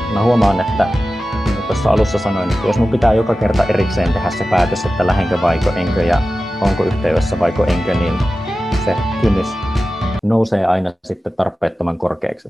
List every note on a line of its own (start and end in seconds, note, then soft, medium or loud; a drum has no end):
0.00 0.23 E2 medium
0.00 0.21 A2 medium
0.00 0.41 E3 medium
0.00 0.17 B3 medium
0.00 0.15 C#4 medium
0.00 0.14 E4 medium
0.00 2.98 E4 medium
0.00 10.19 A4 medium
0.00 2.98 B4 medium
0.00 0.44 C#5 medium
0.00 2.98 E5 medium
0.15 0.41 B3 medium
0.15 0.42 C#4 medium
0.15 0.42 E4 medium
0.30 0.63 A2 medium
0.41 0.93 A2 medium
0.41 0.93 E3 medium
0.41 0.69 B3 medium
0.41 0.67 C#4 medium
0.41 0.66 E4 medium
0.41 0.93 A4 medium
0.41 kick loud
0.41 snare medium
0.67 0.91 A2 medium
0.67 0.93 B3 medium
0.67 0.94 C#4 medium
0.67 0.95 E4 medium
0.67 floor tom medium
0.67 mid tom medium
0.93 1.49 A2 medium
0.93 1.16 A2 medium
0.93 1.44 E3 medium
0.93 1.21 B3 medium
0.93 1.20 C#4 medium
0.93 1.18 E4 medium
0.93 1.21 B4 medium
0.93 kick loud
0.93 floor tom medium
1.19 1.45 B3 medium
1.19 1.46 C#4 medium
1.19 1.47 E4 medium
1.19 1.72 C#5 medium
1.33 1.55 A2 medium
1.33 floor tom medium
1.45 1.71 E3 medium
1.45 1.71 B3 medium
1.45 1.70 C#4 medium
1.45 1.69 E4 medium
1.45 kick medium
1.45 snare medium
1.71 2.29 A2 medium
1.71 1.94 C#3 medium
1.71 1.96 E3 medium
1.71 1.97 B3 medium
1.71 1.98 C#4 medium
1.71 1.99 E4 medium
1.71 1.79 D5 medium
1.71 floor tom medium
1.71 mid tom medium
1.85 floor tom medium
1.96 2.31 E2 medium
1.96 2.50 E3 medium
1.96 2.25 B3 medium
1.96 2.24 C#4 medium
1.96 2.22 E4 medium
1.96 2.71 E5 medium
1.96 kick loud
1.96 floor tom medium
1.96 mid tom medium
2.23 2.50 B3 medium
2.23 2.51 C#4 medium
2.23 2.51 E4 medium
2.37 2.71 A2 medium
2.49 3.01 A2 medium
2.49 3.01 E3 medium
2.49 2.77 B3 medium
2.49 2.76 C#4 medium
2.49 2.74 E4 medium
2.49 kick medium
2.49 snare medium
2.75 2.99 A2 medium
2.75 3.02 B3 medium
2.75 3.01 C#4 medium
2.75 3.00 E4 medium
2.75 floor tom medium
2.75 mid tom medium
3.01 3.82 A2 medium
3.01 3.24 A2 medium
3.01 3.52 D3 medium
3.01 3.30 A3 medium
3.01 3.29 D4 medium
3.01 10.19 F#4 medium
3.01 3.27 F#4 medium
3.01 7.13 D5 medium
3.01 10.19 F#5 medium
3.01 kick loud
3.01 floor tom medium
3.28 3.54 A3 medium
3.28 3.55 D4 medium
3.28 3.56 F#4 medium
3.41 3.63 A2 medium
3.41 floor tom medium
3.53 3.80 D3 medium
3.53 3.81 A3 medium
3.53 3.80 D4 medium
3.53 3.79 F#4 medium
3.53 4.04 F#5 medium
3.53 kick medium
3.53 snare medium
3.80 4.57 A2 medium
3.80 4.04 D3 medium
3.80 4.03 F#3 medium
3.80 4.06 A3 medium
3.80 4.07 D4 medium
3.80 4.08 F#4 medium
3.80 floor tom medium
3.80 mid tom medium
3.93 floor tom medium
4.06 4.39 A2 medium
4.06 4.57 D3 medium
4.06 4.35 A3 medium
4.06 4.33 D4 medium
4.06 4.32 F#4 medium
4.06 4.33 A5 medium
4.06 kick loud
4.06 floor tom medium
4.06 mid tom medium
4.32 4.58 A3 medium
4.32 4.59 D4 medium
4.32 4.59 F#4 medium
4.32 4.58 B5 medium
4.44 4.78 A2 medium
4.57 5.08 A2 medium
4.57 5.09 D3 medium
4.57 4.86 A3 medium
4.57 4.85 D4 medium
4.57 4.83 F#4 medium
4.57 5.12 A5 medium
4.57 kick loud
4.57 snare medium
4.83 5.06 A2 medium
4.83 5.10 A3 medium
4.83 5.11 D4 medium
4.83 5.12 F#4 medium
4.83 floor tom medium
4.83 mid tom medium
5.09 5.89 A2 medium
5.09 5.32 A2 medium
5.09 5.60 D3 medium
5.09 5.38 A3 medium
5.09 5.36 D4 medium
5.09 5.35 F#4 medium
5.09 5.36 G5 medium
5.09 kick loud
5.09 floor tom medium
5.36 5.62 A3 medium
5.36 5.63 D4 medium
5.36 5.64 F#4 medium
5.36 6.88 F#5 medium
5.48 5.71 A2 medium
5.48 floor tom medium
5.61 5.88 D3 medium
5.61 5.88 A3 medium
5.61 5.87 D4 medium
5.61 5.87 F#4 medium
5.61 kick loud
5.61 snare medium
5.87 6.64 A2 medium
5.87 6.11 D3 medium
5.87 6.10 F#3 medium
5.87 6.13 A3 medium
5.87 6.14 D4 medium
5.87 6.15 F#4 medium
5.87 floor tom medium
5.87 mid tom medium
6.00 floor tom medium
6.13 6.47 A2 medium
6.13 6.64 D3 medium
6.13 6.41 A3 medium
6.13 6.40 D4 medium
6.13 6.38 F#4 medium
6.13 kick loud
6.13 floor tom medium
6.13 mid tom medium
6.38 6.65 A3 medium
6.38 6.66 D4 medium
6.38 6.67 F#4 medium
6.52 6.86 A2 medium
6.64 7.16 A2 medium
6.64 7.16 D3 medium
6.64 6.93 A3 medium
6.64 6.91 D4 loud
6.64 6.90 F#4 medium
6.64 kick medium
6.64 snare medium
6.90 7.13 A2 medium
6.90 7.18 A3 medium
6.90 7.18 D4 medium
6.90 7.19 F#4 medium
6.90 floor tom medium
6.90 mid tom medium
7.16 7.95 A2 medium
7.16 7.39 A2 medium
7.16 7.66 D3 medium
7.16 7.44 A3 medium
7.16 7.43 D4 medium
7.16 7.41 F#4 medium
7.16 10.19 E5 medium
7.16 kick loud
7.16 floor tom medium
7.42 7.68 A3 medium
7.42 7.69 D4 medium
7.42 7.70 F#4 medium
7.56 7.78 A2 medium
7.56 floor tom medium
7.67 7.94 D3 medium
7.67 7.94 A3 medium
7.67 7.94 D4 medium
7.67 7.92 F#4 medium
7.67 8.08 E5 medium
7.67 kick loud
7.67 snare medium
7.93 8.71 A2 medium
7.93 8.17 D3 medium
7.93 8.17 F#3 medium
7.93 8.19 A3 medium
7.93 8.19 D4 medium
7.93 8.21 F#4 medium
7.93 floor tom medium
7.93 mid tom medium
8.07 8.21 D5 medium
8.07 floor tom medium
8.19 8.54 A2 medium
8.19 8.70 D3 medium
8.19 8.47 A3 medium
8.19 8.46 D4 medium
8.19 8.44 F#4 medium
8.19 kick loud
8.19 floor tom medium
8.19 mid tom medium
8.23 8.30 B4 medium
8.45 8.72 A3 medium
8.45 8.72 D4 medium
8.45 8.72 F#4 medium
8.45 9.14 A4 medium
8.59 8.92 A2 medium
8.71 9.23 A2 medium
8.71 9.22 D3 medium
8.71 8.99 A3 medium
8.71 8.97 D4 loud
8.71 8.95 F#4 loud
8.71 kick loud
8.71 snare medium
8.96 9.20 A2 medium
8.96 9.23 A3 medium
8.96 9.24 D4 medium
8.96 9.24 F#4 medium
8.96 floor tom medium
8.96 mid tom medium
9.12 9.24 C#5 medium
9.23 9.75 A2 medium
9.23 9.46 A2 medium
9.23 9.74 D3 medium
9.23 9.51 A3 medium
9.23 9.50 D4 medium
9.23 9.48 F#4 medium
9.23 10.19 D5 medium
9.23 kick loud
9.23 floor tom medium
9.50 9.75 A3 medium
9.50 9.76 D4 medium
9.50 9.77 F#4 medium
9.63 9.85 A2 medium
9.63 floor tom medium
9.75 10.03 D3 medium
9.75 10.02 A3 medium
9.75 10.02 D4 medium
9.75 10.01 F#4 medium
9.75 kick loud
9.75 snare medium
10.01 10.19 A2 medium
10.01 10.19 D3 medium
10.01 10.19 F#3 medium
10.01 10.19 A3 medium
10.01 10.19 D4 medium
10.01 10.19 F#4 medium
10.01 floor tom medium
10.01 mid tom medium
10.14 floor tom medium